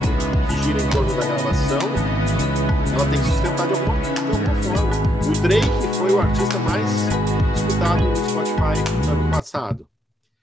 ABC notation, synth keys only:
X:1
M:4/4
L:1/16
Q:"Swing 16ths" 1/4=102
K:C#m
V:1 name="Synth keys"
[C,CDEB]6 [C,CDEB]4- [C,CDEB] [C,CDEB]4- [C,CDEB] | [C,CDEB]6 [C,CDEB]4- [C,CDEB] [C,CDEB]3 z2 | [G,DFGB]6 [G,DFGB]4- [G,DFGB] [G,DFGB]4- [G,DFGB] | [G,DFGB]6 [G,DFGB]4- [G,DFGB] [G,DFGB]4- [G,DFGB] |]